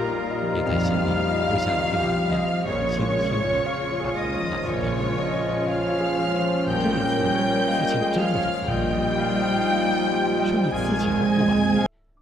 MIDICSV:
0, 0, Header, 1, 12, 480
1, 0, Start_track
1, 0, Tempo, 1047120
1, 304, Tempo, 1000000
1, 1262, Time_signature, 4, 2, 24, 8
1, 4144, Tempo, 1022147
1, 5646, End_track
2, 0, Start_track
2, 0, Title_t, "Violin section"
2, 0, Program_c, 0, 48
2, 0, Note_on_c, 0, 82, 97
2, 281, Note_off_c, 0, 82, 0
2, 297, Note_on_c, 0, 89, 102
2, 1239, Note_off_c, 0, 89, 0
2, 1262, Note_on_c, 0, 85, 111
2, 1967, Note_off_c, 0, 85, 0
2, 1980, Note_on_c, 0, 87, 101
2, 2221, Note_off_c, 0, 87, 0
2, 2225, Note_on_c, 0, 85, 89
2, 2703, Note_off_c, 0, 85, 0
2, 2709, Note_on_c, 0, 89, 109
2, 3185, Note_off_c, 0, 89, 0
2, 3185, Note_on_c, 0, 91, 121
2, 3893, Note_off_c, 0, 91, 0
2, 3917, Note_on_c, 0, 89, 108
2, 4152, Note_on_c, 0, 91, 97
2, 4153, Note_off_c, 0, 89, 0
2, 5106, Note_on_c, 0, 92, 105
2, 5111, Note_off_c, 0, 91, 0
2, 5646, Note_off_c, 0, 92, 0
2, 5646, End_track
3, 0, Start_track
3, 0, Title_t, "Flute"
3, 0, Program_c, 1, 73
3, 0, Note_on_c, 1, 70, 98
3, 310, Note_on_c, 1, 77, 108
3, 317, Note_off_c, 1, 70, 0
3, 1261, Note_off_c, 1, 77, 0
3, 1264, Note_on_c, 1, 73, 107
3, 1983, Note_on_c, 1, 75, 93
3, 1990, Note_off_c, 1, 73, 0
3, 2222, Note_on_c, 1, 73, 90
3, 2229, Note_off_c, 1, 75, 0
3, 2572, Note_off_c, 1, 73, 0
3, 2704, Note_on_c, 1, 77, 94
3, 3163, Note_off_c, 1, 77, 0
3, 3184, Note_on_c, 1, 79, 111
3, 3912, Note_on_c, 1, 77, 98
3, 3920, Note_off_c, 1, 79, 0
3, 4157, Note_on_c, 1, 79, 109
3, 4164, Note_off_c, 1, 77, 0
3, 5113, Note_on_c, 1, 80, 103
3, 5120, Note_off_c, 1, 79, 0
3, 5646, Note_off_c, 1, 80, 0
3, 5646, End_track
4, 0, Start_track
4, 0, Title_t, "Violin section"
4, 0, Program_c, 2, 48
4, 0, Note_on_c, 2, 70, 85
4, 285, Note_off_c, 2, 70, 0
4, 306, Note_on_c, 2, 77, 116
4, 1244, Note_off_c, 2, 77, 0
4, 1267, Note_on_c, 2, 73, 91
4, 1969, Note_off_c, 2, 73, 0
4, 1986, Note_on_c, 2, 75, 79
4, 2224, Note_off_c, 2, 75, 0
4, 2224, Note_on_c, 2, 73, 98
4, 2702, Note_off_c, 2, 73, 0
4, 2706, Note_on_c, 2, 77, 85
4, 3183, Note_off_c, 2, 77, 0
4, 3185, Note_on_c, 2, 79, 96
4, 3893, Note_off_c, 2, 79, 0
4, 3914, Note_on_c, 2, 77, 96
4, 4150, Note_on_c, 2, 79, 114
4, 4151, Note_off_c, 2, 77, 0
4, 5106, Note_on_c, 2, 80, 99
4, 5110, Note_off_c, 2, 79, 0
4, 5646, Note_off_c, 2, 80, 0
4, 5646, End_track
5, 0, Start_track
5, 0, Title_t, "Clarinet"
5, 0, Program_c, 3, 71
5, 0, Note_on_c, 3, 77, 85
5, 1260, Note_off_c, 3, 77, 0
5, 1267, Note_on_c, 3, 73, 79
5, 1744, Note_on_c, 3, 77, 84
5, 1751, Note_off_c, 3, 73, 0
5, 2092, Note_off_c, 3, 77, 0
5, 2230, Note_on_c, 3, 73, 85
5, 2480, Note_on_c, 3, 75, 76
5, 2487, Note_off_c, 3, 73, 0
5, 2713, Note_on_c, 3, 73, 88
5, 2720, Note_off_c, 3, 75, 0
5, 2952, Note_on_c, 3, 72, 73
5, 2959, Note_off_c, 3, 73, 0
5, 3194, Note_on_c, 3, 70, 76
5, 3201, Note_off_c, 3, 72, 0
5, 3678, Note_on_c, 3, 75, 85
5, 3685, Note_off_c, 3, 70, 0
5, 3917, Note_on_c, 3, 73, 67
5, 3925, Note_off_c, 3, 75, 0
5, 4163, Note_on_c, 3, 75, 84
5, 4170, Note_off_c, 3, 73, 0
5, 4396, Note_on_c, 3, 77, 86
5, 4403, Note_off_c, 3, 75, 0
5, 4640, Note_on_c, 3, 79, 104
5, 4647, Note_off_c, 3, 77, 0
5, 5115, Note_off_c, 3, 79, 0
5, 5119, Note_on_c, 3, 77, 76
5, 5353, Note_on_c, 3, 75, 78
5, 5360, Note_off_c, 3, 77, 0
5, 5507, Note_off_c, 3, 75, 0
5, 5598, Note_on_c, 3, 77, 80
5, 5646, Note_off_c, 3, 77, 0
5, 5646, End_track
6, 0, Start_track
6, 0, Title_t, "Grand piano"
6, 0, Program_c, 4, 0
6, 0, Control_c, 4, 64, 127
6, 0, Note_on_c, 4, 34, 61
6, 0, Note_on_c, 4, 55, 56
6, 0, Note_on_c, 4, 67, 53
6, 0, Note_on_c, 4, 75, 56
6, 0, Note_on_c, 4, 77, 64
6, 83, Note_off_c, 4, 77, 0
6, 143, Note_off_c, 4, 75, 0
6, 143, Note_on_c, 4, 75, 50
6, 243, Note_off_c, 4, 67, 0
6, 286, Note_off_c, 4, 34, 0
6, 299, Note_on_c, 4, 41, 63
6, 400, Note_off_c, 4, 75, 0
6, 459, Note_off_c, 4, 55, 0
6, 459, Note_on_c, 4, 55, 50
6, 558, Note_off_c, 4, 41, 0
6, 616, Note_on_c, 4, 75, 55
6, 716, Note_off_c, 4, 55, 0
6, 779, Note_on_c, 4, 77, 67
6, 875, Note_off_c, 4, 75, 0
6, 933, Note_on_c, 4, 67, 60
6, 1037, Note_off_c, 4, 77, 0
6, 1097, Note_on_c, 4, 75, 67
6, 1194, Note_off_c, 4, 67, 0
6, 1256, Note_on_c, 4, 34, 64
6, 1259, Note_off_c, 4, 75, 0
6, 1270, Control_c, 4, 64, 0
6, 1349, Control_c, 4, 64, 127
6, 1418, Note_on_c, 4, 56, 59
6, 1577, Note_on_c, 4, 73, 59
6, 1676, Note_off_c, 4, 56, 0
6, 1741, Note_on_c, 4, 77, 65
6, 1835, Note_off_c, 4, 73, 0
6, 1905, Note_on_c, 4, 68, 57
6, 1997, Note_off_c, 4, 77, 0
6, 2066, Note_on_c, 4, 73, 50
6, 2159, Note_off_c, 4, 68, 0
6, 2199, Note_off_c, 4, 34, 0
6, 2226, Note_on_c, 4, 34, 62
6, 2320, Note_off_c, 4, 73, 0
6, 2386, Note_on_c, 4, 56, 57
6, 2546, Note_on_c, 4, 73, 58
6, 2639, Note_off_c, 4, 56, 0
6, 2709, Note_on_c, 4, 77, 60
6, 2799, Note_off_c, 4, 73, 0
6, 2865, Note_on_c, 4, 68, 56
6, 2960, Note_off_c, 4, 77, 0
6, 3030, Note_on_c, 4, 61, 67
6, 3119, Note_off_c, 4, 68, 0
6, 3164, Note_off_c, 4, 34, 0
6, 3185, Note_off_c, 4, 61, 0
6, 3189, Control_c, 4, 64, 0
6, 3189, Note_on_c, 4, 34, 59
6, 3259, Control_c, 4, 64, 127
6, 3346, Note_on_c, 4, 58, 59
6, 3513, Note_on_c, 4, 73, 57
6, 3601, Note_off_c, 4, 58, 0
6, 3671, Note_on_c, 4, 77, 62
6, 3766, Note_off_c, 4, 73, 0
6, 3832, Note_on_c, 4, 68, 62
6, 3925, Note_off_c, 4, 77, 0
6, 3994, Note_on_c, 4, 73, 55
6, 4086, Note_off_c, 4, 68, 0
6, 4132, Note_off_c, 4, 34, 0
6, 4151, Note_off_c, 4, 73, 0
6, 4155, Control_c, 4, 64, 0
6, 4158, Note_on_c, 4, 34, 71
6, 4225, Control_c, 4, 64, 127
6, 4317, Note_on_c, 4, 55, 52
6, 4470, Note_on_c, 4, 75, 62
6, 4568, Note_off_c, 4, 55, 0
6, 4635, Note_on_c, 4, 77, 66
6, 4726, Note_off_c, 4, 75, 0
6, 4797, Note_on_c, 4, 67, 55
6, 4889, Note_off_c, 4, 77, 0
6, 4956, Note_on_c, 4, 75, 66
6, 5049, Note_off_c, 4, 67, 0
6, 5095, Note_off_c, 4, 34, 0
6, 5110, Note_on_c, 4, 34, 68
6, 5112, Note_off_c, 4, 75, 0
6, 5116, Control_c, 4, 64, 0
6, 5201, Control_c, 4, 64, 127
6, 5270, Note_on_c, 4, 60, 52
6, 5432, Note_on_c, 4, 75, 50
6, 5526, Note_off_c, 4, 60, 0
6, 5592, Note_on_c, 4, 80, 56
6, 5646, Note_off_c, 4, 34, 0
6, 5646, Note_off_c, 4, 75, 0
6, 5646, Note_off_c, 4, 80, 0
6, 5646, End_track
7, 0, Start_track
7, 0, Title_t, "Harp"
7, 0, Program_c, 5, 46
7, 0, Note_on_c, 5, 46, 69
7, 0, Note_on_c, 5, 53, 52
7, 0, Note_on_c, 5, 55, 56
7, 0, Note_on_c, 5, 58, 58
7, 0, Note_on_c, 5, 63, 64
7, 0, Note_on_c, 5, 65, 61
7, 0, Note_on_c, 5, 67, 68
7, 63, Note_off_c, 5, 63, 0
7, 68, Note_on_c, 5, 63, 62
7, 113, Note_off_c, 5, 58, 0
7, 184, Note_off_c, 5, 53, 0
7, 190, Note_on_c, 5, 53, 52
7, 305, Note_off_c, 5, 55, 0
7, 311, Note_on_c, 5, 55, 64
7, 426, Note_off_c, 5, 53, 0
7, 432, Note_on_c, 5, 53, 60
7, 543, Note_off_c, 5, 63, 0
7, 549, Note_on_c, 5, 63, 64
7, 663, Note_off_c, 5, 65, 0
7, 669, Note_on_c, 5, 65, 55
7, 783, Note_off_c, 5, 67, 0
7, 789, Note_on_c, 5, 67, 67
7, 900, Note_off_c, 5, 65, 0
7, 906, Note_on_c, 5, 65, 46
7, 1020, Note_off_c, 5, 63, 0
7, 1026, Note_on_c, 5, 63, 56
7, 1143, Note_off_c, 5, 53, 0
7, 1148, Note_on_c, 5, 53, 57
7, 1195, Note_off_c, 5, 46, 0
7, 1268, Note_on_c, 5, 46, 78
7, 1283, Note_off_c, 5, 63, 0
7, 1284, Note_off_c, 5, 67, 0
7, 1285, Note_off_c, 5, 55, 0
7, 1506, Note_on_c, 5, 61, 58
7, 1616, Note_off_c, 5, 65, 0
7, 1622, Note_on_c, 5, 65, 53
7, 1859, Note_off_c, 5, 65, 0
7, 1865, Note_on_c, 5, 65, 62
7, 1977, Note_off_c, 5, 61, 0
7, 1983, Note_on_c, 5, 61, 60
7, 2095, Note_off_c, 5, 53, 0
7, 2101, Note_on_c, 5, 53, 63
7, 2219, Note_off_c, 5, 46, 0
7, 2224, Note_on_c, 5, 46, 67
7, 2458, Note_off_c, 5, 61, 0
7, 2463, Note_on_c, 5, 61, 69
7, 2580, Note_off_c, 5, 65, 0
7, 2823, Note_on_c, 5, 65, 53
7, 2938, Note_off_c, 5, 61, 0
7, 2944, Note_on_c, 5, 61, 50
7, 3056, Note_off_c, 5, 53, 0
7, 3062, Note_on_c, 5, 53, 54
7, 3179, Note_off_c, 5, 46, 0
7, 3185, Note_on_c, 5, 46, 76
7, 3301, Note_on_c, 5, 58, 57
7, 3420, Note_off_c, 5, 61, 0
7, 3426, Note_on_c, 5, 61, 61
7, 3540, Note_off_c, 5, 65, 0
7, 3546, Note_on_c, 5, 65, 57
7, 3669, Note_on_c, 5, 70, 62
7, 3784, Note_off_c, 5, 65, 0
7, 3790, Note_on_c, 5, 65, 55
7, 3906, Note_off_c, 5, 61, 0
7, 3912, Note_on_c, 5, 61, 65
7, 4029, Note_off_c, 5, 53, 0
7, 4035, Note_on_c, 5, 53, 57
7, 4149, Note_off_c, 5, 46, 0
7, 4154, Note_on_c, 5, 46, 78
7, 4166, Note_off_c, 5, 58, 0
7, 4169, Note_off_c, 5, 61, 0
7, 4169, Note_off_c, 5, 70, 0
7, 4274, Note_on_c, 5, 55, 61
7, 4394, Note_on_c, 5, 63, 61
7, 4509, Note_off_c, 5, 65, 0
7, 4514, Note_on_c, 5, 65, 58
7, 4634, Note_on_c, 5, 67, 60
7, 4750, Note_off_c, 5, 65, 0
7, 4755, Note_on_c, 5, 65, 54
7, 4872, Note_off_c, 5, 63, 0
7, 4878, Note_on_c, 5, 63, 55
7, 4992, Note_off_c, 5, 53, 0
7, 4998, Note_on_c, 5, 53, 59
7, 5108, Note_off_c, 5, 46, 0
7, 5114, Note_on_c, 5, 46, 71
7, 5131, Note_off_c, 5, 65, 0
7, 5131, Note_off_c, 5, 67, 0
7, 5132, Note_off_c, 5, 53, 0
7, 5132, Note_off_c, 5, 55, 0
7, 5233, Note_on_c, 5, 60, 57
7, 5342, Note_off_c, 5, 63, 0
7, 5348, Note_on_c, 5, 63, 61
7, 5592, Note_on_c, 5, 72, 64
7, 5646, Note_off_c, 5, 46, 0
7, 5646, Note_off_c, 5, 60, 0
7, 5646, Note_off_c, 5, 63, 0
7, 5646, Note_off_c, 5, 72, 0
7, 5646, End_track
8, 0, Start_track
8, 0, Title_t, "French horn section"
8, 0, Program_c, 6, 60
8, 0, Note_on_c, 6, 55, 96
8, 0, Note_on_c, 6, 63, 98
8, 1243, Note_off_c, 6, 63, 0
8, 1245, Note_off_c, 6, 55, 0
8, 1261, Note_on_c, 6, 61, 94
8, 1264, Note_on_c, 6, 53, 96
8, 4071, Note_off_c, 6, 53, 0
8, 4071, Note_off_c, 6, 61, 0
8, 4152, Note_on_c, 6, 63, 98
8, 4153, Note_on_c, 6, 53, 91
8, 5092, Note_off_c, 6, 63, 0
8, 5093, Note_off_c, 6, 53, 0
8, 5104, Note_on_c, 6, 56, 98
8, 5106, Note_on_c, 6, 60, 99
8, 5646, Note_off_c, 6, 56, 0
8, 5646, Note_off_c, 6, 60, 0
8, 5646, End_track
9, 0, Start_track
9, 0, Title_t, "Viola section"
9, 0, Program_c, 7, 48
9, 0, Note_on_c, 7, 53, 71
9, 0, Note_on_c, 7, 65, 90
9, 67, Note_off_c, 7, 53, 0
9, 70, Note_on_c, 7, 55, 62
9, 189, Note_off_c, 7, 55, 0
9, 190, Note_on_c, 7, 53, 63
9, 306, Note_off_c, 7, 53, 0
9, 306, Note_on_c, 7, 51, 74
9, 418, Note_off_c, 7, 51, 0
9, 426, Note_on_c, 7, 53, 63
9, 545, Note_off_c, 7, 53, 0
9, 547, Note_on_c, 7, 55, 69
9, 665, Note_off_c, 7, 55, 0
9, 666, Note_on_c, 7, 53, 63
9, 779, Note_on_c, 7, 51, 69
9, 784, Note_off_c, 7, 53, 0
9, 899, Note_on_c, 7, 53, 64
9, 901, Note_off_c, 7, 51, 0
9, 1021, Note_off_c, 7, 53, 0
9, 1023, Note_on_c, 7, 55, 62
9, 1142, Note_on_c, 7, 53, 68
9, 1143, Note_off_c, 7, 55, 0
9, 1255, Note_off_c, 7, 65, 0
9, 1261, Note_on_c, 7, 49, 82
9, 1261, Note_on_c, 7, 65, 89
9, 1262, Note_off_c, 7, 53, 0
9, 1373, Note_off_c, 7, 49, 0
9, 1381, Note_on_c, 7, 53, 66
9, 1502, Note_off_c, 7, 53, 0
9, 1504, Note_on_c, 7, 56, 66
9, 1621, Note_on_c, 7, 53, 64
9, 1623, Note_off_c, 7, 56, 0
9, 1739, Note_on_c, 7, 49, 74
9, 1741, Note_off_c, 7, 53, 0
9, 1858, Note_on_c, 7, 53, 70
9, 1860, Note_off_c, 7, 49, 0
9, 1975, Note_on_c, 7, 56, 64
9, 1980, Note_off_c, 7, 53, 0
9, 2098, Note_off_c, 7, 56, 0
9, 2099, Note_on_c, 7, 53, 64
9, 2220, Note_off_c, 7, 53, 0
9, 2223, Note_on_c, 7, 49, 72
9, 2334, Note_off_c, 7, 49, 0
9, 2342, Note_on_c, 7, 53, 62
9, 2461, Note_off_c, 7, 53, 0
9, 2462, Note_on_c, 7, 56, 67
9, 2577, Note_on_c, 7, 53, 68
9, 2581, Note_off_c, 7, 56, 0
9, 2698, Note_on_c, 7, 49, 74
9, 2699, Note_off_c, 7, 53, 0
9, 2818, Note_on_c, 7, 53, 66
9, 2819, Note_off_c, 7, 49, 0
9, 2939, Note_off_c, 7, 53, 0
9, 2945, Note_on_c, 7, 56, 62
9, 3062, Note_off_c, 7, 56, 0
9, 3067, Note_on_c, 7, 53, 69
9, 3177, Note_off_c, 7, 53, 0
9, 3182, Note_on_c, 7, 53, 82
9, 3293, Note_off_c, 7, 53, 0
9, 3302, Note_on_c, 7, 56, 71
9, 3421, Note_on_c, 7, 58, 61
9, 3422, Note_off_c, 7, 56, 0
9, 3542, Note_off_c, 7, 58, 0
9, 3547, Note_on_c, 7, 61, 67
9, 3665, Note_off_c, 7, 61, 0
9, 3667, Note_on_c, 7, 58, 73
9, 3785, Note_on_c, 7, 56, 69
9, 3786, Note_off_c, 7, 58, 0
9, 3906, Note_off_c, 7, 56, 0
9, 3908, Note_on_c, 7, 53, 68
9, 4026, Note_on_c, 7, 56, 69
9, 4027, Note_off_c, 7, 53, 0
9, 4127, Note_off_c, 7, 65, 0
9, 4147, Note_off_c, 7, 56, 0
9, 4147, Note_on_c, 7, 53, 71
9, 4147, Note_on_c, 7, 65, 88
9, 4257, Note_off_c, 7, 53, 0
9, 4263, Note_on_c, 7, 55, 68
9, 4384, Note_off_c, 7, 55, 0
9, 4387, Note_on_c, 7, 58, 74
9, 4506, Note_off_c, 7, 58, 0
9, 4511, Note_on_c, 7, 63, 66
9, 4630, Note_off_c, 7, 63, 0
9, 4635, Note_on_c, 7, 58, 73
9, 4752, Note_off_c, 7, 58, 0
9, 4754, Note_on_c, 7, 55, 65
9, 4872, Note_off_c, 7, 55, 0
9, 4874, Note_on_c, 7, 53, 63
9, 4991, Note_off_c, 7, 53, 0
9, 4993, Note_on_c, 7, 55, 64
9, 5089, Note_off_c, 7, 65, 0
9, 5110, Note_off_c, 7, 55, 0
9, 5112, Note_on_c, 7, 48, 86
9, 5112, Note_on_c, 7, 68, 84
9, 5222, Note_off_c, 7, 48, 0
9, 5229, Note_on_c, 7, 51, 74
9, 5349, Note_off_c, 7, 51, 0
9, 5351, Note_on_c, 7, 56, 67
9, 5470, Note_off_c, 7, 56, 0
9, 5470, Note_on_c, 7, 60, 62
9, 5589, Note_off_c, 7, 60, 0
9, 5590, Note_on_c, 7, 56, 69
9, 5646, Note_off_c, 7, 56, 0
9, 5646, Note_off_c, 7, 68, 0
9, 5646, End_track
10, 0, Start_track
10, 0, Title_t, "Cello section"
10, 0, Program_c, 8, 48
10, 0, Note_on_c, 8, 46, 96
10, 286, Note_off_c, 8, 46, 0
10, 305, Note_on_c, 8, 53, 99
10, 1260, Note_on_c, 8, 49, 85
10, 1263, Note_off_c, 8, 53, 0
10, 1980, Note_off_c, 8, 49, 0
10, 1981, Note_on_c, 8, 51, 81
10, 2216, Note_off_c, 8, 51, 0
10, 2225, Note_on_c, 8, 49, 89
10, 2703, Note_off_c, 8, 49, 0
10, 2705, Note_on_c, 8, 53, 100
10, 3182, Note_off_c, 8, 53, 0
10, 3186, Note_on_c, 8, 55, 108
10, 3894, Note_off_c, 8, 55, 0
10, 3911, Note_on_c, 8, 53, 91
10, 4150, Note_off_c, 8, 53, 0
10, 4150, Note_on_c, 8, 55, 102
10, 5110, Note_off_c, 8, 55, 0
10, 5111, Note_on_c, 8, 56, 102
10, 5646, Note_off_c, 8, 56, 0
10, 5646, End_track
11, 0, Start_track
11, 0, Title_t, "Timpani"
11, 0, Program_c, 10, 47
11, 3185, Note_on_c, 10, 46, 87
11, 3889, Note_off_c, 10, 46, 0
11, 4149, Note_on_c, 10, 46, 86
11, 4851, Note_off_c, 10, 46, 0
11, 5646, End_track
12, 0, Start_track
12, 0, Title_t, "Double bass section"
12, 0, Program_c, 11, 48
12, 308, Note_on_c, 11, 34, 96
12, 705, Note_off_c, 11, 34, 0
12, 1262, Note_on_c, 11, 34, 84
12, 1662, Note_off_c, 11, 34, 0
12, 2219, Note_on_c, 11, 34, 90
12, 2620, Note_off_c, 11, 34, 0
12, 3180, Note_on_c, 11, 34, 78
12, 3583, Note_off_c, 11, 34, 0
12, 4153, Note_on_c, 11, 34, 85
12, 4549, Note_off_c, 11, 34, 0
12, 5111, Note_on_c, 11, 34, 86
12, 5510, Note_off_c, 11, 34, 0
12, 5646, End_track
0, 0, End_of_file